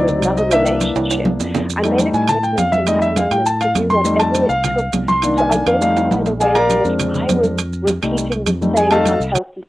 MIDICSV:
0, 0, Header, 1, 4, 480
1, 0, Start_track
1, 0, Tempo, 294406
1, 849, Time_signature, 4, 2, 24, 8
1, 15306, End_track
2, 0, Start_track
2, 0, Title_t, "Grand piano"
2, 0, Program_c, 0, 0
2, 0, Note_on_c, 0, 54, 59
2, 0, Note_on_c, 0, 60, 51
2, 0, Note_on_c, 0, 63, 57
2, 0, Note_on_c, 0, 74, 83
2, 560, Note_off_c, 0, 74, 0
2, 610, Note_on_c, 0, 75, 84
2, 795, Note_off_c, 0, 54, 0
2, 798, Note_off_c, 0, 60, 0
2, 803, Note_off_c, 0, 63, 0
2, 842, Note_off_c, 0, 75, 0
2, 842, Note_on_c, 0, 52, 60
2, 854, Note_on_c, 0, 58, 56
2, 858, Note_on_c, 0, 76, 95
2, 861, Note_on_c, 0, 62, 68
2, 1522, Note_off_c, 0, 76, 0
2, 2696, Note_off_c, 0, 52, 0
2, 2702, Note_off_c, 0, 58, 0
2, 2705, Note_off_c, 0, 62, 0
2, 2997, Note_on_c, 0, 55, 56
2, 3002, Note_on_c, 0, 57, 52
2, 3016, Note_on_c, 0, 63, 65
2, 3487, Note_on_c, 0, 80, 80
2, 3684, Note_off_c, 0, 55, 0
2, 3686, Note_off_c, 0, 57, 0
2, 3694, Note_off_c, 0, 63, 0
2, 3718, Note_off_c, 0, 80, 0
2, 3729, Note_on_c, 0, 81, 95
2, 3959, Note_off_c, 0, 81, 0
2, 3964, Note_on_c, 0, 79, 81
2, 4196, Note_off_c, 0, 79, 0
2, 4201, Note_on_c, 0, 77, 79
2, 4434, Note_on_c, 0, 76, 86
2, 4435, Note_off_c, 0, 77, 0
2, 4671, Note_off_c, 0, 76, 0
2, 4673, Note_on_c, 0, 55, 61
2, 4680, Note_on_c, 0, 57, 56
2, 4684, Note_on_c, 0, 75, 89
2, 4689, Note_on_c, 0, 63, 66
2, 4916, Note_off_c, 0, 75, 0
2, 4918, Note_on_c, 0, 76, 88
2, 4996, Note_off_c, 0, 55, 0
2, 5000, Note_off_c, 0, 57, 0
2, 5005, Note_off_c, 0, 63, 0
2, 5153, Note_off_c, 0, 76, 0
2, 5162, Note_on_c, 0, 77, 74
2, 5395, Note_off_c, 0, 77, 0
2, 5401, Note_on_c, 0, 79, 86
2, 5634, Note_off_c, 0, 79, 0
2, 5641, Note_on_c, 0, 81, 88
2, 5874, Note_off_c, 0, 81, 0
2, 5881, Note_on_c, 0, 77, 89
2, 6025, Note_off_c, 0, 77, 0
2, 6358, Note_on_c, 0, 84, 102
2, 6582, Note_on_c, 0, 55, 59
2, 6593, Note_on_c, 0, 57, 54
2, 6600, Note_on_c, 0, 63, 66
2, 6806, Note_off_c, 0, 84, 0
2, 6836, Note_on_c, 0, 81, 88
2, 7276, Note_off_c, 0, 55, 0
2, 7282, Note_off_c, 0, 57, 0
2, 7285, Note_off_c, 0, 63, 0
2, 7286, Note_off_c, 0, 81, 0
2, 7320, Note_on_c, 0, 77, 90
2, 7542, Note_off_c, 0, 77, 0
2, 7566, Note_on_c, 0, 77, 81
2, 8011, Note_off_c, 0, 77, 0
2, 8286, Note_on_c, 0, 84, 105
2, 8519, Note_on_c, 0, 51, 64
2, 8527, Note_on_c, 0, 58, 52
2, 8537, Note_on_c, 0, 62, 64
2, 8732, Note_off_c, 0, 84, 0
2, 8766, Note_on_c, 0, 80, 92
2, 9212, Note_off_c, 0, 80, 0
2, 9246, Note_on_c, 0, 77, 73
2, 9434, Note_off_c, 0, 51, 0
2, 9438, Note_off_c, 0, 58, 0
2, 9444, Note_off_c, 0, 62, 0
2, 9460, Note_off_c, 0, 77, 0
2, 9472, Note_on_c, 0, 55, 56
2, 9482, Note_on_c, 0, 57, 54
2, 9485, Note_on_c, 0, 77, 83
2, 9490, Note_on_c, 0, 63, 61
2, 9932, Note_off_c, 0, 77, 0
2, 10163, Note_off_c, 0, 55, 0
2, 10168, Note_off_c, 0, 57, 0
2, 10172, Note_off_c, 0, 63, 0
2, 10440, Note_on_c, 0, 80, 80
2, 10450, Note_on_c, 0, 68, 69
2, 10451, Note_on_c, 0, 74, 67
2, 10453, Note_on_c, 0, 77, 67
2, 10663, Note_off_c, 0, 74, 0
2, 10664, Note_off_c, 0, 77, 0
2, 10676, Note_off_c, 0, 80, 0
2, 10679, Note_on_c, 0, 82, 104
2, 10681, Note_off_c, 0, 68, 0
2, 10686, Note_on_c, 0, 70, 89
2, 10688, Note_on_c, 0, 74, 89
2, 10688, Note_on_c, 0, 77, 86
2, 11129, Note_off_c, 0, 82, 0
2, 11134, Note_off_c, 0, 70, 0
2, 11134, Note_off_c, 0, 74, 0
2, 11135, Note_off_c, 0, 77, 0
2, 11151, Note_on_c, 0, 56, 45
2, 11163, Note_on_c, 0, 60, 43
2, 11174, Note_on_c, 0, 62, 52
2, 12300, Note_off_c, 0, 56, 0
2, 12307, Note_off_c, 0, 60, 0
2, 12312, Note_off_c, 0, 62, 0
2, 13082, Note_on_c, 0, 55, 48
2, 13091, Note_on_c, 0, 57, 48
2, 13099, Note_on_c, 0, 63, 56
2, 13405, Note_off_c, 0, 55, 0
2, 13410, Note_off_c, 0, 57, 0
2, 13414, Note_off_c, 0, 63, 0
2, 14044, Note_on_c, 0, 55, 49
2, 14051, Note_on_c, 0, 57, 45
2, 14061, Note_on_c, 0, 63, 57
2, 14264, Note_off_c, 0, 55, 0
2, 14267, Note_off_c, 0, 57, 0
2, 14272, Note_off_c, 0, 63, 0
2, 14298, Note_on_c, 0, 80, 83
2, 14300, Note_on_c, 0, 68, 65
2, 14433, Note_off_c, 0, 80, 0
2, 14458, Note_on_c, 0, 80, 69
2, 14495, Note_off_c, 0, 80, 0
2, 14518, Note_on_c, 0, 55, 60
2, 14525, Note_on_c, 0, 57, 53
2, 14529, Note_off_c, 0, 68, 0
2, 14531, Note_on_c, 0, 81, 100
2, 14535, Note_on_c, 0, 63, 66
2, 14536, Note_on_c, 0, 69, 85
2, 14536, Note_on_c, 0, 75, 79
2, 14537, Note_on_c, 0, 77, 84
2, 14844, Note_off_c, 0, 55, 0
2, 14847, Note_off_c, 0, 57, 0
2, 14852, Note_off_c, 0, 63, 0
2, 14978, Note_off_c, 0, 81, 0
2, 14980, Note_off_c, 0, 69, 0
2, 14981, Note_off_c, 0, 75, 0
2, 14981, Note_off_c, 0, 77, 0
2, 15306, End_track
3, 0, Start_track
3, 0, Title_t, "Fingered electric bass"
3, 0, Program_c, 1, 33
3, 0, Note_on_c, 1, 38, 95
3, 314, Note_off_c, 1, 38, 0
3, 353, Note_on_c, 1, 36, 90
3, 1470, Note_off_c, 1, 36, 0
3, 1559, Note_on_c, 1, 36, 91
3, 2231, Note_off_c, 1, 36, 0
3, 2280, Note_on_c, 1, 41, 87
3, 3392, Note_off_c, 1, 41, 0
3, 3477, Note_on_c, 1, 45, 97
3, 4149, Note_off_c, 1, 45, 0
3, 4197, Note_on_c, 1, 41, 83
3, 5310, Note_off_c, 1, 41, 0
3, 5393, Note_on_c, 1, 45, 88
3, 6067, Note_off_c, 1, 45, 0
3, 6108, Note_on_c, 1, 41, 93
3, 7226, Note_off_c, 1, 41, 0
3, 7317, Note_on_c, 1, 36, 84
3, 7990, Note_off_c, 1, 36, 0
3, 8037, Note_on_c, 1, 36, 88
3, 9152, Note_off_c, 1, 36, 0
3, 9236, Note_on_c, 1, 41, 95
3, 9910, Note_off_c, 1, 41, 0
3, 9963, Note_on_c, 1, 34, 85
3, 11077, Note_off_c, 1, 34, 0
3, 11164, Note_on_c, 1, 41, 95
3, 11836, Note_off_c, 1, 41, 0
3, 11885, Note_on_c, 1, 41, 80
3, 12999, Note_off_c, 1, 41, 0
3, 13087, Note_on_c, 1, 36, 93
3, 13759, Note_off_c, 1, 36, 0
3, 13802, Note_on_c, 1, 41, 94
3, 14918, Note_off_c, 1, 41, 0
3, 15000, Note_on_c, 1, 36, 86
3, 15306, Note_off_c, 1, 36, 0
3, 15306, End_track
4, 0, Start_track
4, 0, Title_t, "Drums"
4, 125, Note_on_c, 9, 63, 36
4, 125, Note_on_c, 9, 64, 70
4, 131, Note_on_c, 9, 70, 59
4, 288, Note_off_c, 9, 63, 0
4, 288, Note_off_c, 9, 64, 0
4, 294, Note_off_c, 9, 70, 0
4, 365, Note_on_c, 9, 65, 71
4, 372, Note_on_c, 9, 63, 83
4, 372, Note_on_c, 9, 70, 73
4, 528, Note_off_c, 9, 65, 0
4, 535, Note_off_c, 9, 63, 0
4, 535, Note_off_c, 9, 70, 0
4, 609, Note_on_c, 9, 70, 30
4, 772, Note_off_c, 9, 70, 0
4, 838, Note_on_c, 9, 65, 101
4, 838, Note_on_c, 9, 70, 79
4, 847, Note_on_c, 9, 63, 34
4, 1001, Note_off_c, 9, 65, 0
4, 1001, Note_off_c, 9, 70, 0
4, 1010, Note_off_c, 9, 63, 0
4, 1076, Note_on_c, 9, 70, 62
4, 1083, Note_on_c, 9, 63, 37
4, 1239, Note_off_c, 9, 70, 0
4, 1246, Note_off_c, 9, 63, 0
4, 1317, Note_on_c, 9, 70, 72
4, 1320, Note_on_c, 9, 63, 89
4, 1323, Note_on_c, 9, 65, 63
4, 1480, Note_off_c, 9, 70, 0
4, 1484, Note_off_c, 9, 63, 0
4, 1486, Note_off_c, 9, 65, 0
4, 1559, Note_on_c, 9, 70, 29
4, 1563, Note_on_c, 9, 65, 107
4, 1722, Note_off_c, 9, 70, 0
4, 1726, Note_off_c, 9, 65, 0
4, 1800, Note_on_c, 9, 70, 73
4, 1805, Note_on_c, 9, 65, 91
4, 1807, Note_on_c, 9, 63, 34
4, 1963, Note_off_c, 9, 70, 0
4, 1968, Note_off_c, 9, 65, 0
4, 1970, Note_off_c, 9, 63, 0
4, 2038, Note_on_c, 9, 63, 106
4, 2044, Note_on_c, 9, 66, 84
4, 2201, Note_off_c, 9, 63, 0
4, 2207, Note_off_c, 9, 66, 0
4, 2281, Note_on_c, 9, 66, 74
4, 2283, Note_on_c, 9, 70, 66
4, 2444, Note_off_c, 9, 66, 0
4, 2446, Note_off_c, 9, 70, 0
4, 2517, Note_on_c, 9, 66, 96
4, 2521, Note_on_c, 9, 64, 84
4, 2528, Note_on_c, 9, 70, 29
4, 2680, Note_off_c, 9, 66, 0
4, 2684, Note_off_c, 9, 64, 0
4, 2691, Note_off_c, 9, 70, 0
4, 2759, Note_on_c, 9, 63, 32
4, 2765, Note_on_c, 9, 70, 69
4, 2922, Note_off_c, 9, 63, 0
4, 2928, Note_off_c, 9, 70, 0
4, 2992, Note_on_c, 9, 65, 90
4, 3002, Note_on_c, 9, 63, 37
4, 3013, Note_on_c, 9, 70, 31
4, 3155, Note_off_c, 9, 65, 0
4, 3165, Note_off_c, 9, 63, 0
4, 3177, Note_off_c, 9, 70, 0
4, 3232, Note_on_c, 9, 65, 64
4, 3244, Note_on_c, 9, 63, 82
4, 3245, Note_on_c, 9, 70, 65
4, 3395, Note_off_c, 9, 65, 0
4, 3407, Note_off_c, 9, 63, 0
4, 3408, Note_off_c, 9, 70, 0
4, 3487, Note_on_c, 9, 70, 30
4, 3488, Note_on_c, 9, 63, 32
4, 3650, Note_off_c, 9, 70, 0
4, 3651, Note_off_c, 9, 63, 0
4, 3708, Note_on_c, 9, 65, 98
4, 3724, Note_on_c, 9, 70, 64
4, 3732, Note_on_c, 9, 63, 35
4, 3732, Note_on_c, 9, 64, 80
4, 3871, Note_off_c, 9, 65, 0
4, 3887, Note_off_c, 9, 70, 0
4, 3895, Note_off_c, 9, 63, 0
4, 3895, Note_off_c, 9, 64, 0
4, 3966, Note_on_c, 9, 63, 35
4, 3967, Note_on_c, 9, 70, 30
4, 4129, Note_off_c, 9, 63, 0
4, 4130, Note_off_c, 9, 70, 0
4, 4201, Note_on_c, 9, 65, 72
4, 4201, Note_on_c, 9, 66, 77
4, 4202, Note_on_c, 9, 70, 67
4, 4205, Note_on_c, 9, 63, 78
4, 4364, Note_off_c, 9, 65, 0
4, 4364, Note_off_c, 9, 66, 0
4, 4365, Note_off_c, 9, 70, 0
4, 4368, Note_off_c, 9, 63, 0
4, 4443, Note_on_c, 9, 63, 80
4, 4445, Note_on_c, 9, 70, 29
4, 4606, Note_off_c, 9, 63, 0
4, 4608, Note_off_c, 9, 70, 0
4, 4674, Note_on_c, 9, 65, 93
4, 4677, Note_on_c, 9, 70, 73
4, 4684, Note_on_c, 9, 63, 33
4, 4837, Note_off_c, 9, 65, 0
4, 4840, Note_off_c, 9, 70, 0
4, 4847, Note_off_c, 9, 63, 0
4, 4920, Note_on_c, 9, 63, 38
4, 4920, Note_on_c, 9, 70, 29
4, 5083, Note_off_c, 9, 63, 0
4, 5083, Note_off_c, 9, 70, 0
4, 5155, Note_on_c, 9, 65, 68
4, 5159, Note_on_c, 9, 63, 91
4, 5166, Note_on_c, 9, 70, 68
4, 5318, Note_off_c, 9, 65, 0
4, 5322, Note_off_c, 9, 63, 0
4, 5329, Note_off_c, 9, 70, 0
4, 5399, Note_on_c, 9, 65, 90
4, 5401, Note_on_c, 9, 63, 30
4, 5401, Note_on_c, 9, 70, 29
4, 5562, Note_off_c, 9, 65, 0
4, 5564, Note_off_c, 9, 63, 0
4, 5564, Note_off_c, 9, 70, 0
4, 5641, Note_on_c, 9, 70, 71
4, 5643, Note_on_c, 9, 63, 32
4, 5804, Note_off_c, 9, 70, 0
4, 5806, Note_off_c, 9, 63, 0
4, 5873, Note_on_c, 9, 63, 32
4, 5880, Note_on_c, 9, 65, 76
4, 5883, Note_on_c, 9, 70, 27
4, 6036, Note_off_c, 9, 63, 0
4, 6043, Note_off_c, 9, 65, 0
4, 6047, Note_off_c, 9, 70, 0
4, 6118, Note_on_c, 9, 65, 93
4, 6118, Note_on_c, 9, 66, 75
4, 6119, Note_on_c, 9, 70, 69
4, 6120, Note_on_c, 9, 63, 84
4, 6281, Note_off_c, 9, 65, 0
4, 6281, Note_off_c, 9, 66, 0
4, 6282, Note_off_c, 9, 70, 0
4, 6283, Note_off_c, 9, 63, 0
4, 6357, Note_on_c, 9, 70, 28
4, 6361, Note_on_c, 9, 63, 77
4, 6520, Note_off_c, 9, 70, 0
4, 6524, Note_off_c, 9, 63, 0
4, 6600, Note_on_c, 9, 70, 74
4, 6606, Note_on_c, 9, 63, 35
4, 6763, Note_off_c, 9, 70, 0
4, 6769, Note_off_c, 9, 63, 0
4, 6841, Note_on_c, 9, 63, 35
4, 6842, Note_on_c, 9, 65, 93
4, 6842, Note_on_c, 9, 70, 30
4, 7005, Note_off_c, 9, 63, 0
4, 7005, Note_off_c, 9, 65, 0
4, 7005, Note_off_c, 9, 70, 0
4, 7085, Note_on_c, 9, 70, 71
4, 7087, Note_on_c, 9, 65, 69
4, 7088, Note_on_c, 9, 63, 84
4, 7248, Note_off_c, 9, 70, 0
4, 7250, Note_off_c, 9, 65, 0
4, 7252, Note_off_c, 9, 63, 0
4, 7327, Note_on_c, 9, 70, 29
4, 7328, Note_on_c, 9, 63, 31
4, 7490, Note_off_c, 9, 70, 0
4, 7492, Note_off_c, 9, 63, 0
4, 7561, Note_on_c, 9, 65, 92
4, 7564, Note_on_c, 9, 70, 64
4, 7570, Note_on_c, 9, 63, 32
4, 7570, Note_on_c, 9, 64, 78
4, 7724, Note_off_c, 9, 65, 0
4, 7727, Note_off_c, 9, 70, 0
4, 7733, Note_off_c, 9, 63, 0
4, 7733, Note_off_c, 9, 64, 0
4, 7797, Note_on_c, 9, 70, 26
4, 7811, Note_on_c, 9, 63, 34
4, 7960, Note_off_c, 9, 70, 0
4, 7974, Note_off_c, 9, 63, 0
4, 8037, Note_on_c, 9, 70, 78
4, 8040, Note_on_c, 9, 65, 71
4, 8040, Note_on_c, 9, 66, 78
4, 8048, Note_on_c, 9, 63, 82
4, 8200, Note_off_c, 9, 70, 0
4, 8203, Note_off_c, 9, 65, 0
4, 8203, Note_off_c, 9, 66, 0
4, 8212, Note_off_c, 9, 63, 0
4, 8283, Note_on_c, 9, 70, 31
4, 8286, Note_on_c, 9, 63, 90
4, 8446, Note_off_c, 9, 70, 0
4, 8449, Note_off_c, 9, 63, 0
4, 8514, Note_on_c, 9, 65, 92
4, 8528, Note_on_c, 9, 70, 74
4, 8532, Note_on_c, 9, 63, 32
4, 8677, Note_off_c, 9, 65, 0
4, 8691, Note_off_c, 9, 70, 0
4, 8695, Note_off_c, 9, 63, 0
4, 8766, Note_on_c, 9, 63, 36
4, 8766, Note_on_c, 9, 70, 31
4, 8929, Note_off_c, 9, 63, 0
4, 8929, Note_off_c, 9, 70, 0
4, 8998, Note_on_c, 9, 70, 70
4, 9002, Note_on_c, 9, 65, 65
4, 9004, Note_on_c, 9, 63, 85
4, 9161, Note_off_c, 9, 70, 0
4, 9165, Note_off_c, 9, 65, 0
4, 9167, Note_off_c, 9, 63, 0
4, 9237, Note_on_c, 9, 65, 100
4, 9239, Note_on_c, 9, 70, 29
4, 9245, Note_on_c, 9, 63, 32
4, 9400, Note_off_c, 9, 65, 0
4, 9402, Note_off_c, 9, 70, 0
4, 9408, Note_off_c, 9, 63, 0
4, 9481, Note_on_c, 9, 63, 34
4, 9483, Note_on_c, 9, 70, 66
4, 9644, Note_off_c, 9, 63, 0
4, 9646, Note_off_c, 9, 70, 0
4, 9720, Note_on_c, 9, 63, 33
4, 9727, Note_on_c, 9, 65, 85
4, 9727, Note_on_c, 9, 70, 29
4, 9883, Note_off_c, 9, 63, 0
4, 9890, Note_off_c, 9, 65, 0
4, 9890, Note_off_c, 9, 70, 0
4, 9957, Note_on_c, 9, 63, 88
4, 9962, Note_on_c, 9, 65, 83
4, 9973, Note_on_c, 9, 70, 66
4, 10120, Note_off_c, 9, 63, 0
4, 10125, Note_off_c, 9, 65, 0
4, 10136, Note_off_c, 9, 70, 0
4, 10203, Note_on_c, 9, 66, 81
4, 10203, Note_on_c, 9, 70, 28
4, 10366, Note_off_c, 9, 66, 0
4, 10366, Note_off_c, 9, 70, 0
4, 10445, Note_on_c, 9, 63, 33
4, 10447, Note_on_c, 9, 70, 70
4, 10608, Note_off_c, 9, 63, 0
4, 10610, Note_off_c, 9, 70, 0
4, 10682, Note_on_c, 9, 65, 85
4, 10682, Note_on_c, 9, 70, 31
4, 10683, Note_on_c, 9, 63, 35
4, 10845, Note_off_c, 9, 65, 0
4, 10845, Note_off_c, 9, 70, 0
4, 10846, Note_off_c, 9, 63, 0
4, 10920, Note_on_c, 9, 63, 82
4, 10923, Note_on_c, 9, 70, 69
4, 10931, Note_on_c, 9, 65, 72
4, 11083, Note_off_c, 9, 63, 0
4, 11086, Note_off_c, 9, 70, 0
4, 11094, Note_off_c, 9, 65, 0
4, 11168, Note_on_c, 9, 70, 29
4, 11172, Note_on_c, 9, 63, 32
4, 11331, Note_off_c, 9, 70, 0
4, 11335, Note_off_c, 9, 63, 0
4, 11405, Note_on_c, 9, 65, 99
4, 11405, Note_on_c, 9, 70, 71
4, 11407, Note_on_c, 9, 63, 34
4, 11407, Note_on_c, 9, 64, 80
4, 11568, Note_off_c, 9, 65, 0
4, 11568, Note_off_c, 9, 70, 0
4, 11570, Note_off_c, 9, 63, 0
4, 11570, Note_off_c, 9, 64, 0
4, 11647, Note_on_c, 9, 63, 36
4, 11647, Note_on_c, 9, 64, 72
4, 11647, Note_on_c, 9, 70, 28
4, 11810, Note_off_c, 9, 63, 0
4, 11810, Note_off_c, 9, 64, 0
4, 11810, Note_off_c, 9, 70, 0
4, 11885, Note_on_c, 9, 63, 95
4, 11885, Note_on_c, 9, 65, 74
4, 11885, Note_on_c, 9, 66, 72
4, 11889, Note_on_c, 9, 70, 74
4, 12048, Note_off_c, 9, 63, 0
4, 12049, Note_off_c, 9, 65, 0
4, 12049, Note_off_c, 9, 66, 0
4, 12052, Note_off_c, 9, 70, 0
4, 12122, Note_on_c, 9, 63, 81
4, 12125, Note_on_c, 9, 70, 28
4, 12285, Note_off_c, 9, 63, 0
4, 12288, Note_off_c, 9, 70, 0
4, 12362, Note_on_c, 9, 70, 71
4, 12365, Note_on_c, 9, 63, 36
4, 12367, Note_on_c, 9, 65, 101
4, 12525, Note_off_c, 9, 70, 0
4, 12528, Note_off_c, 9, 63, 0
4, 12530, Note_off_c, 9, 65, 0
4, 12598, Note_on_c, 9, 63, 34
4, 12602, Note_on_c, 9, 70, 32
4, 12761, Note_off_c, 9, 63, 0
4, 12765, Note_off_c, 9, 70, 0
4, 12838, Note_on_c, 9, 63, 93
4, 12846, Note_on_c, 9, 70, 65
4, 12847, Note_on_c, 9, 65, 63
4, 13001, Note_off_c, 9, 63, 0
4, 13009, Note_off_c, 9, 70, 0
4, 13010, Note_off_c, 9, 65, 0
4, 13086, Note_on_c, 9, 63, 32
4, 13086, Note_on_c, 9, 65, 96
4, 13086, Note_on_c, 9, 70, 30
4, 13249, Note_off_c, 9, 63, 0
4, 13249, Note_off_c, 9, 65, 0
4, 13249, Note_off_c, 9, 70, 0
4, 13328, Note_on_c, 9, 63, 33
4, 13329, Note_on_c, 9, 70, 75
4, 13491, Note_off_c, 9, 63, 0
4, 13492, Note_off_c, 9, 70, 0
4, 13562, Note_on_c, 9, 65, 74
4, 13563, Note_on_c, 9, 70, 29
4, 13565, Note_on_c, 9, 63, 31
4, 13725, Note_off_c, 9, 65, 0
4, 13726, Note_off_c, 9, 70, 0
4, 13728, Note_off_c, 9, 63, 0
4, 13800, Note_on_c, 9, 65, 100
4, 13803, Note_on_c, 9, 70, 69
4, 13810, Note_on_c, 9, 63, 85
4, 13963, Note_off_c, 9, 65, 0
4, 13966, Note_off_c, 9, 70, 0
4, 13973, Note_off_c, 9, 63, 0
4, 14052, Note_on_c, 9, 63, 73
4, 14054, Note_on_c, 9, 70, 31
4, 14215, Note_off_c, 9, 63, 0
4, 14217, Note_off_c, 9, 70, 0
4, 14287, Note_on_c, 9, 63, 33
4, 14292, Note_on_c, 9, 70, 81
4, 14450, Note_off_c, 9, 63, 0
4, 14455, Note_off_c, 9, 70, 0
4, 14520, Note_on_c, 9, 65, 87
4, 14529, Note_on_c, 9, 63, 33
4, 14539, Note_on_c, 9, 70, 30
4, 14683, Note_off_c, 9, 65, 0
4, 14692, Note_off_c, 9, 63, 0
4, 14702, Note_off_c, 9, 70, 0
4, 14761, Note_on_c, 9, 65, 68
4, 14763, Note_on_c, 9, 63, 88
4, 14774, Note_on_c, 9, 70, 70
4, 14924, Note_off_c, 9, 65, 0
4, 14926, Note_off_c, 9, 63, 0
4, 14937, Note_off_c, 9, 70, 0
4, 15004, Note_on_c, 9, 63, 30
4, 15017, Note_on_c, 9, 70, 31
4, 15167, Note_off_c, 9, 63, 0
4, 15180, Note_off_c, 9, 70, 0
4, 15241, Note_on_c, 9, 63, 37
4, 15241, Note_on_c, 9, 64, 80
4, 15249, Note_on_c, 9, 65, 97
4, 15249, Note_on_c, 9, 70, 70
4, 15306, Note_off_c, 9, 63, 0
4, 15306, Note_off_c, 9, 64, 0
4, 15306, Note_off_c, 9, 65, 0
4, 15306, Note_off_c, 9, 70, 0
4, 15306, End_track
0, 0, End_of_file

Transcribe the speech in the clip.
another relationship, I made a commitment in that moment to do whatever it took to identify the ways in which I was repeating the same unhealthy